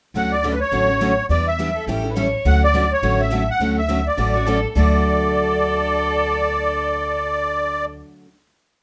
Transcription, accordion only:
0.16 F#5
0.32 D5
0.52 B4
0.60 C#5
1.30 D5
1.47 E5
2.47 F#5
2.64 D5
2.92 C#5
3.21 E5
3.50 F#5
3.78 E5
4.07 D5
4.77 D5

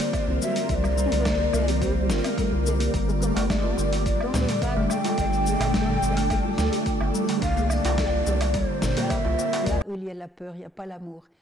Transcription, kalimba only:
0.28 C4
0.97 G3
1.12 D3
1.26 D3
1.40 A#3
1.68 C4
2.38 G3
2.52 D3
2.66 D3
2.80 A#3
2.94 G3
3.08 D3
3.22 D3
3.37 A3
3.64 F4
4.34 G3
4.49 D3
4.62 D3
4.76 A3
5.04 F4
5.74 G3
5.89 D3
6.02 D3
6.17 A3
6.45 F4
7.14 G3
7.29 D3
7.42 D3
7.57 A#3
7.85 F4
8.54 G3
8.69 D3
8.82 D3
8.97 A#3
9.25 F4

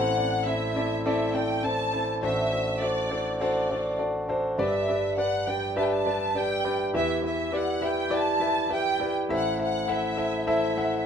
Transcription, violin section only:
Already playing: F#5
0.46 E5
1.06 E5
1.35 G5
1.65 A5
2.23 E5
2.81 D5
3.40 D5
4.60 E5
5.19 F#5
5.48 G5
5.77 A5
5.82 G5
5.91 A5
6.38 G5
6.97 E5
7.27 E5
7.56 F#5
7.86 G5
8.15 A5
8.74 G5
9.34 F#5
9.63 F#5
9.91 E5
10.49 E5

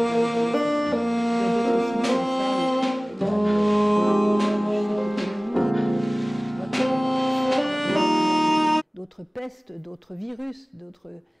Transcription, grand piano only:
Already playing: A#2 F3 C4 D4 A4
1.64 C4 D4 F4 A#4
3.96 F3 G#3
4.02 C4 D#4
4.07 G4
4.39 G#4
4.98 C5
5.54 D3 G#3 A#3 C4 F4
7.85 F3 G3
7.90 A#3 D5
7.96 F4

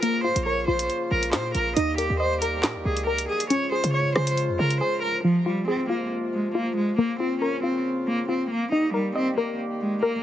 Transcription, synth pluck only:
0.03 A#3
0.24 F4
0.46 A#4
0.68 F4
1.33 F4
1.76 D#4
1.98 A#4
2.20 D#5
2.42 A#4
3.07 A#4
3.50 C#4
3.72 G#4
3.94 C#5
4.16 G#4
4.81 G#4
5.24 F3
5.46 F4
5.68 G#4
5.90 F4
6.55 F4
6.98 A#3
7.20 F4
7.42 A#4
7.63 F4
8.29 F4
8.72 D#4
8.94 A#4
9.15 D#5
9.38 A#4
10.03 A#4

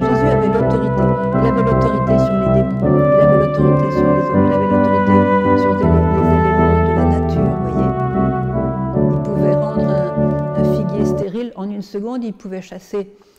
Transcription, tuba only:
0.23 C2
0.60 C2
0.97 C2
1.34 C2
1.71 C2
2.09 C2
2.46 C2
2.83 D2
3.21 D2
3.58 D2
3.95 D2
4.33 G2
4.70 G2
5.07 G2
5.45 G2
5.82 E2
6.20 E2
6.58 E2
6.97 E2
7.35 C2
7.74 C2
8.14 C2
8.55 C2
8.95 D2
9.35 D2
9.76 D2
10.16 D2
10.57 D2
10.97 D2

